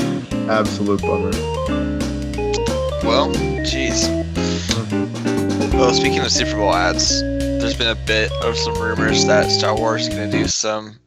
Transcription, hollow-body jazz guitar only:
0.00 D#3 G3 C#4 F4
0.31 G#3 C4 D4
1.68 G#3 C4 D4
3.02 D#3 G3 C#4 F4
4.36 F3 C4 D#4 G#4
4.92 G#3 D4 G4
5.25 D4 G4
5.72 D#3 G3 C#4 F4
8.97 D#3 G3 C#4 F4
10.33 D#3 G3 C#4 F4

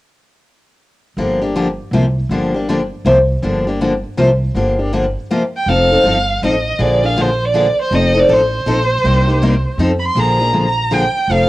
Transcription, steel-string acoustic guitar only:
1.18 D3 F3 A#3 D4 G4
1.42 A#3 D4 G4
1.56 D3 F3 A#3 D4 G4
1.93 C3 F3 A#3 F4 G4 C5
2.30 D3 F3 A#3 D4 G4
2.54 A#3 D4 G4
2.69 D3 F3 A#3 D4 G4
3.05 C3 F3 A#3 F4 G4 C5
3.42 D3 F3 A#3 D4 G4
3.67 A#3 D4 G4
3.81 D3 F3 A#3 D4 G4
4.17 C3 F3 A#3 F4 G4 C5
4.55 D3 F3 A#3 D4 G4
4.79 A#3 D4 G4
4.93 D3 F3 A#3 D4 G4
5.31 C3 F3 A#3 F4 G4 C5
5.68 F3 C4 D#4 A4
5.92 C4 D#4 A4
6.05 F3 C4 D#4 A4
6.43 F3 C4 D#4 A4
6.79 D3 F3 A#3 D4 G#4
7.03 A#3 D4 G#4
7.17 D3 F3 A#3 D4 G#4
7.54 D3 F3 A#3 D4 G#4
7.91 F3 C4 D#4 A4
8.15 C4 D#4 A4
8.29 F3 C4 D#4 A4
8.66 F3 C4 D#4 A4
9.05 C3 G3 A#3 D#4 G4
9.27 A#3 D#4 G4
9.42 C3 G3 A#3 D#4 G4
9.79 F3 C4 D#4 A4
10.16 D3 F3 A#3 D4 G#4
10.40 A#3 D4 G#4
10.53 D3 F3 A#3 D4 G#4
10.91 D3 F3 A#3 D4 G#4
11.30 F3 C4 D#4 A4

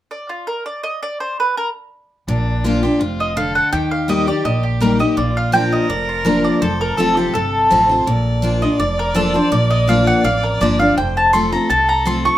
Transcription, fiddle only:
2.28 D4
2.65 F4
2.83 G4
3.00 F4
3.37 A4
3.73 G4
5.17 F4
5.53 A#4
6.62 A4
7.71 C5
7.89 C5
8.07 D5
10.97 C5
11.34 A4

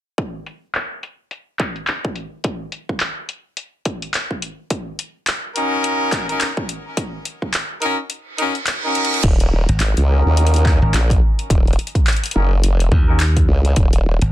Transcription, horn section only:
5.56 C#4 D#4 F#4 A#4
6.29 C#4 D#4 F#4 A#4
7.82 C#4 D#4 F#4 A#4
8.38 C#4 D#4 F#4 A#4
8.83 C#4 D#4 F#4 A#4
10.08 C#4 D#4 F#4 A#4
10.81 C#4 D#4 F#4 A#4
12.35 C#4 D#4 F#4 A#4
13.08 C#4 D#4 F#4 A#4

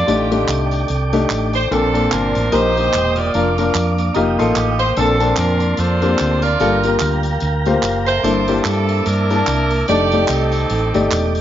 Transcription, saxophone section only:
Already playing: F4 G4 D5
1.55 C5
1.72 C4 D4 A4
2.12 D4 F4 A#4
2.53 D#4 G4 C5
3.17 F4 A#4 D5
4.80 C5
4.97 C4 D4 A4
5.38 D4 F4 A#4
5.79 F4 A4 C5
6.43 F4 A#4 D5
8.07 E4 A4 C5
8.66 C4 E4 A4
9.07 D4 E4 A#4
9.89 G4 A4 D5
10.29 C4 D#4 A4

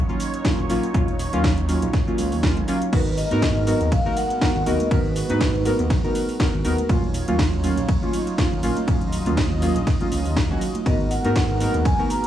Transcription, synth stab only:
0.09 F#3 A#3 C#4 F4
0.45 F#3 A#3 C#4 F4
0.69 F#3 A#3 C#4 F4
0.94 F#3 A#3 C#4 F4
1.33 F#3 A#3 C#4 F4
1.69 F#3 A#3 C#4 F4
2.07 F#3 A#3 C#4 F4
2.43 F#3 A#3 C#4 F4
2.68 F#3 A#3 C#4 F4
2.92 B3 D#4 F#4 A#4
3.31 B3 D#4 F#4 A#4
3.67 B3 D#4 F#4 A#4
4.05 B3 D#4 F#4 A#4
4.41 B3 D#4 F#4 A#4
4.66 B3 D#4 F#4 A#4
4.91 B3 D#4 F#4 A#4
5.29 B3 D#4 F#4 B4
5.65 B3 D#4 F#4 A#4
6.04 B3 D#4 F#4 A#4
6.40 B3 D#4 F#4 A#4
6.64 B3 D#4 F#4 A#4
6.89 F#3 A#3 C#4 F4
7.28 F#3 A#3 C#4 F4
7.63 F#3 A#3 C#4 F4
8.02 F#3 A#3 C#4 F4
8.38 F#3 A#3 C#4 F4
8.63 F#3 A#3 C#4 F4
8.87 F#3 A#3 C#4 F4
9.26 F#3 A#3 C#4 F4
9.62 F#3 A#3 C#4 F4
10.00 F#3 A#3 C#4 F4
10.50 F#3 A#3 C#4 F#4
10.86 B3 D#4 F#4 A#4
11.24 B3 D#4 F#4 A#4
11.60 B3 D#4 F#4 A#4
11.99 B3 D#4 F#4 A#4

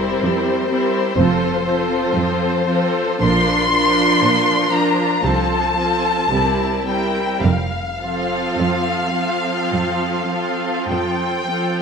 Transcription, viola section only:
Already playing: G3 C4
0.70 G3 C4
1.18 F3 C4
1.65 F3 C4
2.68 F3 C4
3.22 F3 D4
3.71 F3 D4
4.71 F3 D4
5.24 F3 C4
5.77 F3 C4
6.31 G3 C4
6.85 G3 C4
8.00 F3 C4
9.13 F3 C4
10.30 F3 C4
11.48 F3 C4

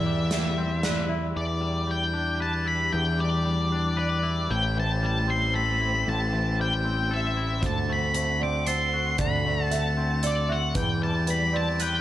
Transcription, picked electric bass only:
Already playing: E2
1.36 E2
2.94 E2
4.50 A1
6.08 A1
7.63 D2
9.19 D2
10.76 E2

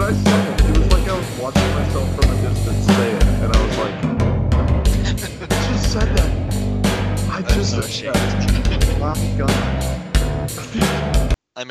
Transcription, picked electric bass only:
0.08 G1
0.26 G2
0.58 G1
1.55 F1
2.22 G1
2.69 G1
2.87 G2
3.20 G1
4.17 F1
4.85 G1
5.50 G1
6.01 F1
6.48 G1
6.98 G1
7.49 G1
8.14 G1
8.65 F1
9.15 G1
9.63 C2
10.14 D2
10.78 D2
11.30 C2

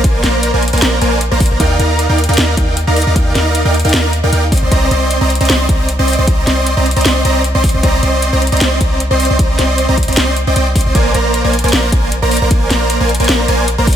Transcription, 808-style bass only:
0.04 A#1
0.24 A#1
0.54 A#1
0.73 A#1
0.82 A#1
1.01 A#1
1.32 A#1
1.51 A#1
1.60 D#2
1.79 D#2
2.09 D#2
2.29 D#2
2.38 D#2
2.57 D#2
2.87 D#2
3.07 D#2
3.16 D#2
3.35 D#2
3.65 D#2
3.85 D#2
3.94 D#2
4.24 D#2
4.32 D#2
4.52 C2
4.62 C2
4.72 C2
4.91 C2
5.21 C2
5.41 C2
5.50 C2
5.69 C2
5.99 C2
6.19 C2
6.27 C2
6.47 C2
6.77 C2
6.96 C2
7.05 C2
7.25 C2
7.55 C2
7.74 C2
7.83 C2
8.03 C2
8.33 C2
8.52 C2
8.61 C2
8.81 C2
9.11 C2
9.30 C2
9.39 C2
9.59 C2
9.89 C2
10.08 C2
10.17 C2
10.47 C2
10.56 C2
10.76 C2
10.86 C2
10.95 A#1
11.14 A#1
11.45 A#1
11.64 A#1
11.73 A#1
11.92 A#1
12.22 A#1
12.42 A#1
12.51 A#1
12.70 A#1
13.00 A#1
13.20 A#1
13.29 A#1
13.48 A#1
13.78 A#1

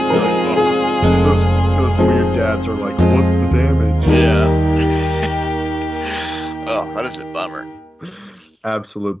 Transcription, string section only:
Already playing: G#4 C5 F5 C6
4.07 D#3 D#4 A#4 G5

